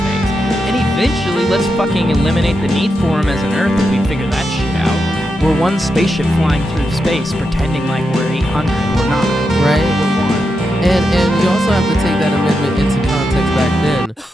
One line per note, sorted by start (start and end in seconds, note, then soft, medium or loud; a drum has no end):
0.00 0.30 G1 medium
0.00 0.49 G2 medium
0.00 0.49 D3 medium
0.00 0.23 G3 medium
0.00 0.24 A#3 medium
0.00 0.26 D4 medium
0.00 0.26 G4 medium
0.00 0.25 A4 medium
0.23 0.40 G3 medium
0.23 0.39 A#3 medium
0.23 0.38 D4 medium
0.23 1.05 G4 medium
0.23 0.36 G4 medium
0.23 kick medium
0.23 open hi-hat soft
0.37 0.71 C2 medium
0.37 0.51 G3 soft
0.37 0.51 A#3 medium
0.37 0.52 D4 medium
0.37 0.53 G4 soft
0.50 1.59 G2 medium
0.50 1.05 D3 medium
0.50 0.76 G3 medium
0.50 0.77 A#3 medium
0.50 0.79 D4 medium
0.50 0.80 G4 medium
0.50 snare loud
0.50 open hi-hat medium
0.77 0.89 E1 medium
0.77 0.94 G3 medium
0.77 0.92 A#3 medium
0.77 0.91 D4 medium
0.77 0.90 G4 medium
0.77 open hi-hat soft
0.91 1.20 G3 soft
0.91 1.18 A#3 medium
0.91 1.18 D4 medium
0.91 1.17 G4 medium
1.04 1.28 G1 medium
1.04 1.37 G4 medium
1.04 kick medium
1.04 open hi-hat medium
1.17 1.32 G3 soft
1.17 1.32 A#3 medium
1.17 1.33 D4 medium
1.17 1.36 G4 medium
1.32 1.61 G3 medium
1.32 1.60 A#3 medium
1.32 1.61 D4 medium
1.32 1.89 A#4 medium
1.32 open hi-hat soft
1.36 1.62 G4 medium
1.46 1.69 G1 medium
1.59 2.14 G2 medium
1.59 2.14 D3 medium
1.59 1.86 G3 medium
1.59 1.87 A#3 medium
1.59 1.88 D4 medium
1.59 1.90 G4 medium
1.59 snare medium
1.59 open hi-hat medium
1.87 2.11 A#1 medium
1.87 2.04 G3 medium
1.87 2.02 A#3 medium
1.87 2.02 D4 medium
1.87 2.01 G4 medium
1.87 open hi-hat soft
2.01 2.16 G3 medium
2.01 2.16 A#3 soft
2.01 2.16 D4 medium
2.01 2.18 G4 medium
2.15 2.49 E1 medium
2.15 2.67 G2 medium
2.15 2.68 D3 medium
2.15 2.41 G3 medium
2.15 2.41 A#3 medium
2.15 2.42 D4 loud
2.15 2.44 G4 medium
2.15 kick medium
2.15 open hi-hat medium
2.28 snare soft
2.41 2.58 G3 medium
2.41 2.57 A#3 medium
2.41 2.55 D4 medium
2.41 2.55 G4 medium
2.41 kick medium
2.41 snare soft
2.41 open hi-hat soft
2.54 2.77 G1 medium
2.54 2.69 A#3 medium
2.54 2.70 D4 soft
2.54 2.72 G4 medium
2.59 2.70 G3 soft
2.69 3.23 G2 medium
2.69 3.24 D3 medium
2.69 2.96 G3 medium
2.69 2.96 A#3 medium
2.69 2.98 D4 medium
2.69 3.00 G4 loud
2.69 snare medium
2.69 open hi-hat medium
2.95 3.08 E1 medium
2.95 3.13 G3 medium
2.95 3.11 A#3 medium
2.95 3.10 D4 medium
2.95 open hi-hat soft
3.00 3.10 G4 medium
3.10 3.40 G3 medium
3.10 3.38 A#3 medium
3.10 3.37 D4 medium
3.10 3.36 G4 medium
3.23 3.57 G2 medium
3.23 kick medium
3.23 open hi-hat medium
3.37 3.51 G3 soft
3.37 3.51 A#3 medium
3.37 3.53 D4 medium
3.37 3.54 G4 medium
3.51 3.80 G3 medium
3.51 3.79 A#3 medium
3.51 3.80 D4 medium
3.51 3.81 G4 medium
3.51 open hi-hat soft
3.66 3.99 G2 medium
3.77 4.31 G2 medium
3.77 4.31 D3 medium
3.77 4.04 G3 medium
3.77 4.05 A#3 medium
3.77 4.06 D4 medium
3.77 snare medium
3.77 open hi-hat soft
3.82 4.08 G4 medium
4.04 4.27 C2 medium
4.04 4.22 G3 medium
4.04 4.20 A#3 medium
4.04 4.19 D4 medium
4.04 4.18 G4 medium
4.04 kick medium
4.04 open hi-hat soft
4.19 4.33 G3 medium
4.19 4.32 A#3 medium
4.19 4.31 D4 medium
4.19 4.35 G4 medium
4.32 4.66 C2 medium
4.32 4.86 C3 medium
4.32 4.58 E3 medium
4.32 4.59 G3 medium
4.32 4.60 E4 medium
4.32 4.61 G4 medium
4.32 4.58 A4 loud
4.32 kick medium
4.32 open hi-hat medium
4.58 4.87 E3 medium
4.58 4.76 G3 medium
4.58 4.74 E4 medium
4.58 4.83 G4 medium
4.58 4.72 G4 medium
4.58 kick medium
4.58 open hi-hat soft
4.72 5.07 E2 medium
4.72 4.87 G3 soft
4.72 4.88 E4 medium
4.72 4.89 G4 medium
4.84 5.93 C3 medium
4.84 5.12 E3 medium
4.84 5.36 G4 medium
4.84 snare loud
4.84 open hi-hat medium
4.88 5.14 G3 medium
4.88 5.15 E4 medium
4.88 5.16 G4 medium
5.13 5.26 A1 medium
5.13 5.54 E3 medium
5.13 5.30 G3 medium
5.13 5.27 E4 medium
5.13 5.26 G4 medium
5.13 open hi-hat soft
5.27 5.57 G3 soft
5.27 5.54 E4 medium
5.27 5.53 G4 medium
5.39 5.64 C2 medium
5.39 5.90 E4 medium
5.39 kick medium
5.39 open hi-hat medium
5.54 5.67 G3 medium
5.54 5.67 E4 medium
5.54 5.69 G4 medium
5.66 5.93 E3 medium
5.66 5.95 G3 medium
5.66 5.95 E4 medium
5.66 5.96 G4 medium
5.66 open hi-hat soft
5.81 6.04 C2 medium
5.93 6.48 C3 medium
5.93 6.20 E3 medium
5.93 6.22 G3 medium
5.93 6.22 E4 medium
5.93 6.25 G4 medium
5.93 snare loud
5.93 open hi-hat medium
6.21 6.46 E2 medium
6.21 6.49 E3 medium
6.21 6.38 G3 medium
6.21 6.35 E4 medium
6.21 6.34 G4 medium
6.21 open hi-hat soft
6.35 6.51 G3 medium
6.35 6.51 E4 medium
6.35 6.52 G4 medium
6.49 6.84 A1 medium
6.49 7.02 C3 medium
6.49 6.74 E3 medium
6.49 6.77 G3 medium
6.49 6.77 E4 medium
6.49 6.79 G4 medium
6.49 kick medium
6.49 open hi-hat medium
6.76 7.03 E3 medium
6.76 6.92 G3 medium
6.76 6.90 E4 medium
6.76 6.89 G4 medium
6.76 kick medium
6.76 open hi-hat medium
6.89 7.13 C2 medium
6.89 7.05 G3 soft
6.89 7.05 E4 soft
6.89 7.07 G4 medium
7.03 7.58 C3 medium
7.03 7.29 E3 medium
7.03 7.32 G3 medium
7.03 7.32 E4 medium
7.03 7.33 G4 medium
7.03 snare medium
7.03 open hi-hat medium
7.30 7.43 A1 medium
7.30 7.72 E3 medium
7.30 7.48 G3 medium
7.30 7.45 E4 medium
7.30 7.44 G4 medium
7.30 open hi-hat soft
7.44 7.75 G3 medium
7.44 7.72 E4 soft
7.44 7.71 G4 medium
7.59 7.93 C3 medium
7.59 kick medium
7.59 open hi-hat medium
7.72 7.86 G3 medium
7.72 7.86 E4 medium
7.72 7.88 G4 medium
7.85 8.12 E3 medium
7.85 8.14 G3 medium
7.85 8.14 E4 medium
7.85 8.16 G4 medium
7.85 open hi-hat soft
7.99 8.33 C3 medium
8.13 8.66 C3 medium
8.13 8.39 E3 medium
8.13 8.41 G3 medium
8.13 8.41 E4 medium
8.13 8.43 G4 medium
8.13 snare loud
8.13 open hi-hat medium
8.40 8.63 A1 medium
8.40 8.66 E3 medium
8.40 8.56 G3 medium
8.40 8.53 E4 medium
8.40 8.52 G4 medium
8.40 kick medium
8.40 open hi-hat soft
8.53 8.68 G3 soft
8.53 8.66 E4 medium
8.53 8.69 G4 medium
8.67 9.02 G1 medium
8.67 9.21 G2 medium
8.67 9.21 D3 medium
8.67 8.94 G3 medium
8.67 8.95 A#3 medium
8.67 8.97 D4 medium
8.67 8.93 G4 medium
8.67 8.98 G4 medium
8.67 kick loud
8.67 open hi-hat medium
8.94 9.10 G3 medium
8.94 9.09 A#3 medium
8.94 9.08 D4 medium
8.94 9.07 G4 medium
8.94 9.10 A#4 medium
8.94 kick medium
8.94 open hi-hat soft
9.07 9.42 C2 medium
9.07 9.22 G3 soft
9.07 9.23 A#3 soft
9.07 9.24 D4 medium
9.07 9.24 G4 medium
9.07 9.48 C5 medium
9.21 10.30 G2 medium
9.21 9.77 D3 medium
9.21 9.49 G3 medium
9.21 9.50 A#3 medium
9.21 9.51 D4 loud
9.21 9.53 G4 medium
9.21 snare loud
9.21 open hi-hat medium
9.48 9.60 E1 medium
9.48 9.66 G3 medium
9.48 9.64 A#3 medium
9.48 9.63 D4 medium
9.48 9.77 A#4 medium
9.48 open hi-hat soft
9.53 9.62 G4 medium
9.63 9.93 G3 soft
9.63 9.92 A#3 medium
9.63 9.90 D4 medium
9.63 9.89 G4 medium
9.75 9.99 G1 medium
9.75 11.13 D4 medium
9.75 10.58 G4 medium
9.75 kick medium
9.75 open hi-hat soft
9.90 10.03 G3 soft
9.90 10.03 A#3 medium
9.90 10.05 D4 medium
9.90 10.07 G4 medium
10.03 10.32 G3 medium
10.03 10.31 A#3 medium
10.03 10.32 D4 medium
10.03 open hi-hat medium
10.07 10.33 G4 medium
10.17 10.40 G1 medium
10.29 10.83 G2 medium
10.29 10.85 D3 medium
10.29 10.57 G3 medium
10.29 10.58 A#3 medium
10.29 snare medium
10.29 open hi-hat medium
10.33 10.59 D4 medium
10.33 10.61 G4 medium
10.57 10.81 A#1 medium
10.57 10.74 G3 medium
10.57 10.72 A#3 medium
10.57 10.71 D4 medium
10.57 10.70 G4 medium
10.57 open hi-hat soft
10.71 10.86 G3 soft
10.71 10.85 A#3 medium
10.71 10.86 D4 medium
10.71 10.88 G4 medium
10.84 11.20 E1 medium
10.84 11.38 G2 medium
10.84 11.39 D3 medium
10.84 11.11 G3 medium
10.84 11.12 A#3 medium
10.84 11.13 D4 medium
10.84 kick loud
10.84 open hi-hat medium
10.88 11.15 G4 medium
10.88 11.17 G4 medium
11.00 snare soft
11.12 11.28 G3 medium
11.12 11.27 A#3 medium
11.12 11.26 D4 medium
11.12 11.26 G4 medium
11.12 11.31 A#4 medium
11.12 kick medium
11.12 open hi-hat soft
11.26 11.49 G1 medium
11.26 11.41 G3 medium
11.26 11.41 A#3 soft
11.26 11.41 D4 medium
11.26 11.42 G4 medium
11.26 11.71 C5 medium
11.39 11.94 G2 medium
11.39 11.95 D3 medium
11.39 11.66 G3 medium
11.39 11.66 A#3 medium
11.39 11.68 D4 medium
11.39 11.69 G4 medium
11.39 snare loud
11.39 open hi-hat medium
11.66 11.79 E1 medium
11.66 11.83 G3 medium
11.66 11.82 A#3 medium
11.66 11.80 D4 medium
11.66 11.80 G4 medium
11.66 11.95 A#4 medium
11.66 open hi-hat soft
11.80 12.12 G3 medium
11.80 12.10 A#3 medium
11.80 12.09 D4 medium
11.80 12.08 G4 medium
11.95 12.29 G2 medium
11.95 13.04 D4 medium
11.95 12.73 G4 medium
11.95 kick medium
11.95 open hi-hat medium
12.09 12.22 G3 medium
12.09 12.23 A#3 medium
12.09 12.23 D4 medium
12.09 12.25 G4 medium
12.22 12.51 G3 medium
12.22 12.51 A#3 medium
12.22 12.51 D4 medium
12.22 12.52 G4 medium
12.22 open hi-hat soft
12.36 12.70 G2 medium
12.49 13.02 G2 medium
12.49 13.02 D3 medium
12.49 12.76 G3 medium
12.49 12.77 A#3 medium
12.49 12.78 D4 medium
12.49 12.79 G4 medium
12.49 snare loud
12.49 open hi-hat medium
12.76 13.00 C2 medium
12.76 12.94 G3 medium
12.76 12.92 A#3 medium
12.76 12.91 D4 medium
12.76 12.90 G4 medium
12.76 kick medium
12.76 open hi-hat soft
12.90 13.04 G3 medium
12.90 13.04 A#3 medium
12.90 13.03 D4 medium
12.90 13.06 G4 medium
13.03 13.38 C2 medium
13.03 13.56 C3 medium
13.03 13.30 E3 medium
13.03 13.32 G3 medium
13.03 13.32 C4 loud
13.03 13.34 G4 medium
13.03 kick medium
13.03 open hi-hat medium
13.08 13.31 A4 medium
13.31 13.58 E3 medium
13.31 13.48 G3 medium
13.31 13.45 C4 medium
13.31 14.06 G4 medium
13.31 13.45 G4 medium
13.31 kick medium
13.31 open hi-hat soft
13.44 13.78 E2 medium
13.44 13.58 G3 soft
13.44 13.59 C4 soft
13.44 13.60 G4 medium
13.57 14.06 C3 medium
13.57 13.85 E3 medium
13.57 13.86 G3 medium
13.57 13.87 C4 medium
13.57 13.89 G4 medium
13.57 snare loud
13.57 open hi-hat medium
13.85 13.97 A1 medium
13.85 14.06 E3 medium
13.85 14.01 G3 medium
13.85 13.99 C4 medium
13.85 13.98 G4 medium
13.85 open hi-hat soft
13.99 14.06 G3 soft
13.99 14.06 C4 medium
13.99 14.06 G4 medium